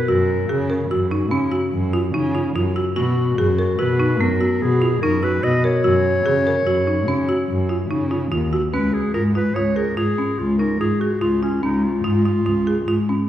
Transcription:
Already playing: clarinet B4
0.08 cello F#2, marimba F#4, clarinet A#4
0.49 cello C#3, marimba G#4
0.70 marimba A#4
0.90 cello F#2, marimba F#4
1.11 marimba D#4
1.31 cello C#3, marimba C#4
1.51 marimba F#4
1.73 cello F#2
1.93 marimba F4
2.14 cello C#3, marimba D#4
2.35 marimba F4
2.56 cello F#2, marimba F4
2.76 marimba F#4
2.96 cello B2, clarinet F#4, marimba F#4
3.38 cello F#2, clarinet F#4, marimba G#4
3.59 marimba A#4
3.79 cello B2, marimba F#4, clarinet B4
4.00 marimba D#4
4.21 cello F#2, marimba B3, clarinet A#4
4.40 marimba F#4
4.61 cello B2, clarinet G#4
4.82 marimba F4
5.02 cello F#2, marimba D#4, clarinet A#4
5.23 marimba F#4, clarinet B4
5.43 cello B2, marimba F#4, clarinet D#5
5.64 marimba A#4, clarinet C#5
5.84 cello F#2, marimba F#4
6.25 cello C#3, marimba G#4
6.47 marimba A#4
6.66 cello F#2, marimba F#4
6.87 marimba D#4
7.08 cello C#3, marimba C#4
7.29 marimba F#4
7.49 cello F#2
7.69 marimba F4
7.90 cello C#3, marimba D#4
8.11 marimba F4
8.32 cello D#2, marimba F4
8.53 marimba F#4
8.73 cello C#2, marimba C#4, clarinet B4
8.93 clarinet G#4
9.14 cello G#2, marimba F4, clarinet A#4
9.35 marimba F4, clarinet B4
9.55 cello C#2, marimba F4, clarinet C#5
9.76 marimba G#4, clarinet A#4
9.97 cello G#2, marimba F4, clarinet G#4
10.18 marimba C#4
10.39 cello C#2, clarinet F4
10.58 marimba D#4, clarinet A#4
10.80 cello G#2, marimba F4, clarinet G#4
11.00 clarinet F#4, marimba G#4
11.21 cello C#2, clarinet F4, marimba F4
11.42 clarinet C#4, marimba F4
11.63 cello C#2, marimba C#4, clarinet D#4
11.84 clarinet F4
12.04 cello G#2, marimba F4
12.25 marimba F4
12.46 cello C#2, marimba F4
12.67 marimba G#4
12.87 cello G#2, marimba F4
13.09 marimba C#4

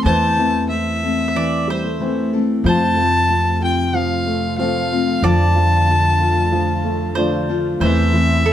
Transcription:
Already playing: upright piano A3 C4, mandolin A4
0.04 upright bass E2, steel-string acoustic guitar E2 E3 A3 C4 E4 A4, upright piano E3, mandolin C5, fiddle A5
0.38 upright piano E3, steel-string acoustic guitar A3 C4 E4 A4
0.70 steel-string acoustic guitar A3 C4 E4 A4, fiddle E5
1.03 steel-string acoustic guitar A3 C4 E4 A4
1.28 mandolin E5
1.36 upright piano E3, mandolin D5
1.68 upright piano G3, mandolin C5
1.84 upright piano A3
2.00 upright piano E3 A3 C4, steel-string acoustic guitar A3 C4 E4 A4
2.33 steel-string acoustic guitar A3 C4 E4 A4
2.64 upright bass F2, string section C3 F3 A3 F4, upright piano F3, steel-string acoustic guitar F3 A3 C4 F4 A4, mandolin C5
2.68 fiddle A5
2.97 upright piano F3, steel-string acoustic guitar C4 F4 A4
3.28 steel-string acoustic guitar A3 C4 F4 A4
3.60 steel-string acoustic guitar C4 F4 A4, fiddle G5
3.94 upright piano F3, fiddle F5
4.26 upright piano A3
4.58 upright piano F3 A3 C4, steel-string acoustic guitar A3 C4 F4 A4, fiddle F5
4.91 steel-string acoustic guitar C4 F4 A4
5.22 upright bass F2, steel-string acoustic guitar D3 F3 D4 F4 A4, string section D3, upright piano F3, mandolin D5, fiddle A5
5.55 upright piano F3, steel-string acoustic guitar D4 F4 A4
5.89 steel-string acoustic guitar D3 D4 F4 A4
6.21 steel-string acoustic guitar D4 F4 A4
6.52 upright piano F3
6.85 upright piano A3
7.15 steel-string acoustic guitar D3 D4 F4 A4, upright piano F3 A3 D4, mandolin C5
7.49 steel-string acoustic guitar D4 F4 A4
7.80 upright bass E2, steel-string acoustic guitar E2 E3 A3 C4 E4 A4, string section C3 E3 E4, upright piano E3, mandolin C5, fiddle E5
8.13 upright piano E3, steel-string acoustic guitar A3 C4 E4 A4
8.45 steel-string acoustic guitar A3 C4 E4 A4, mandolin A4

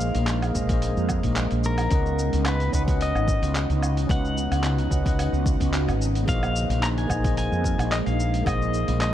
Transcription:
Already playing: fretless electric bass A#1, ambient pad G#3 A#3 D#4, tine electric piano A#3 G#4 C5 D#5, pedal steel guitar F5
0.00 shaker
0.15 fretless electric bass A#1, open hi-hat, shaker
0.27 clap, open hi-hat, shaker
0.42 open hi-hat, low woodblock, shaker
0.53 fretless electric bass A#1, tine electric piano A#3 G#4 C5 D#5, kick, shaker
0.68 tine electric piano A#3 G#4 C5, kick, open hi-hat, shaker
0.73 tine electric piano D#5
0.82 open hi-hat, shaker
0.97 fretless electric bass F2, shaker
1.09 kick, low woodblock, shaker
1.23 fretless electric bass A#1, kick, open hi-hat, shaker
1.36 clap, open hi-hat, shaker
1.51 fretless electric bass A#1, open hi-hat, shaker
1.64 pedal steel guitar A#4, shaker
1.78 open hi-hat, low woodblock, shaker
1.89 fretless electric bass C#2, ambient pad C#3 B3 F#4, tine electric piano B3 C#4, kick, open hi-hat, shaker
1.93 tine electric piano D#5 F#5
2.06 shaker
2.19 shaker
2.33 fretless electric bass C#2, open hi-hat, shaker
2.46 pedal steel guitar B4, clap, open hi-hat, low woodblock, shaker
2.60 open hi-hat, shaker
2.72 fretless electric bass C#2, tine electric piano C#4 B4 D#5 F#5, pedal steel guitar B4, kick, shaker
2.85 tine electric piano C#4 B4, kick, open hi-hat, shaker
2.89 tine electric piano D#5 F#5
3.01 pedal steel guitar D#5, open hi-hat, shaker
3.15 fretless electric bass G#1, low woodblock, shaker
3.28 kick, shaker
3.42 fretless electric bass C#2, open hi-hat, shaker
3.55 clap, open hi-hat, shaker
3.70 fretless electric bass C#2, open hi-hat, shaker
3.83 low woodblock, shaker
3.97 open hi-hat, shaker
4.07 fretless electric bass C#2, tine electric piano C#4 B4, kick, open hi-hat, shaker
4.11 tine electric piano D#5 F#5, pedal steel guitar F#5
4.25 shaker
4.37 shaker
4.51 fretless electric bass C#2, open hi-hat, low woodblock, shaker
4.64 clap, open hi-hat, shaker
4.78 open hi-hat, shaker
4.90 fretless electric bass C#2, tine electric piano C#4 B4 D#5 F#5, kick, shaker
5.03 tine electric piano C#4 B4 D#5, kick, open hi-hat
5.07 tine electric piano F#5, shaker
5.19 open hi-hat, low woodblock, shaker
5.33 fretless electric bass C#2, shaker
5.46 kick, shaker
5.60 fretless electric bass C#2, kick, open hi-hat, shaker
5.74 clap, open hi-hat, shaker
5.87 fretless electric bass G#1, open hi-hat, low woodblock, shaker
6.02 shaker
6.15 open hi-hat, shaker
6.24 ambient pad G#3 A#3, tine electric piano A#3 G#4
6.28 fretless electric bass A#1, tine electric piano C5 D#5, pedal steel guitar F5, kick, open hi-hat, shaker
6.43 low woodblock, shaker
6.56 shaker
6.69 fretless electric bass A#1, open hi-hat, shaker
6.83 pedal steel guitar A#5, clap, open hi-hat, shaker
6.98 pedal steel guitar G#5, open hi-hat, shaker
7.07 fretless electric bass A#1, tine electric piano A#3 G#4 C5 D#5, kick, low woodblock, shaker
7.21 tine electric piano A#3 G#4 C5, kick, open hi-hat
7.25 tine electric piano D#5, shaker
7.37 pedal steel guitar G#5, open hi-hat, shaker
7.52 fretless electric bass F2, shaker
7.64 kick, shaker
7.78 fretless electric bass A#1, open hi-hat, low woodblock, shaker
7.92 pedal steel guitar D#5, clap, open hi-hat, shaker
8.06 fretless electric bass A#1, pedal steel guitar F5, open hi-hat, shaker
8.20 shaker
8.34 open hi-hat, shaker
8.43 fretless electric bass A#1, tine electric piano A#3 G#4, kick, open hi-hat, low woodblock
8.47 tine electric piano C5 D#5, pedal steel guitar D#5, shaker
8.62 shaker
8.74 shaker
8.88 fretless electric bass A#1, open hi-hat, shaker
9.01 pedal steel guitar D#5, clap, open hi-hat, shaker

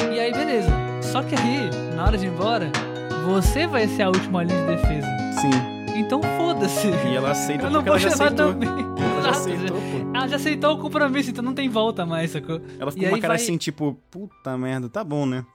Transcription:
Already playing: nylon-string guitar D#3 D#4 F#4, mandolin A#3 A#4 F#5, upright piano D#5
0.00 nylon-string guitar A#3, mandolin F#4
0.33 mandolin F#4, nylon-string guitar F#4, upright piano F5, tambourine
0.53 mandolin A#4
0.67 nylon-string guitar B2 F#4, mandolin B3, upright piano F#5, kick
0.88 mandolin B4
1.03 mandolin D#4, nylon-string guitar D#4, tambourine
1.22 mandolin B4
1.36 nylon-string guitar B3, mandolin D#4, upright piano G#5, clap
1.57 mandolin F#5
1.72 nylon-string guitar D#4, mandolin D#4, tambourine
1.91 mandolin B4
2.06 mandolin B3, nylon-string guitar B3, kick
2.26 mandolin B4
2.41 nylon-string guitar D#4, mandolin D#4, tambourine
2.60 mandolin B4
2.75 nylon-string guitar B3, mandolin D#4, clap
2.95 mandolin F#5
3.10 mandolin D#4, nylon-string guitar F#4, tambourine
3.29 mandolin B4
3.45 nylon-string guitar G#2 G#4, kick
3.79 nylon-string guitar C4, tambourine
4.14 nylon-string guitar G#3, clap
4.49 nylon-string guitar C4, upright piano C#5, tambourine
4.68 upright piano D#5
4.83 nylon-string guitar G#3, upright piano F5, kick
5.03 upright piano F#5
5.18 nylon-string guitar C4, tambourine
5.37 upright piano G#5
5.52 nylon-string guitar G#3, clap
5.87 nylon-string guitar G#4, tambourine
6.22 nylon-string guitar C#3 G#4, upright piano F5
6.57 nylon-string guitar C#4
6.76 upright piano D#5
6.92 nylon-string guitar G#3, upright piano C#5
7.26 nylon-string guitar C#4, upright piano F#5
7.61 nylon-string guitar F#2
7.96 nylon-string guitar C#4
8.30 nylon-string guitar A#3
8.65 nylon-string guitar F#4
8.97 nylon-string guitar F#2 C#3 F#3
9.01 nylon-string guitar A#3 C#4, upright piano F#5
9.06 nylon-string guitar F#4

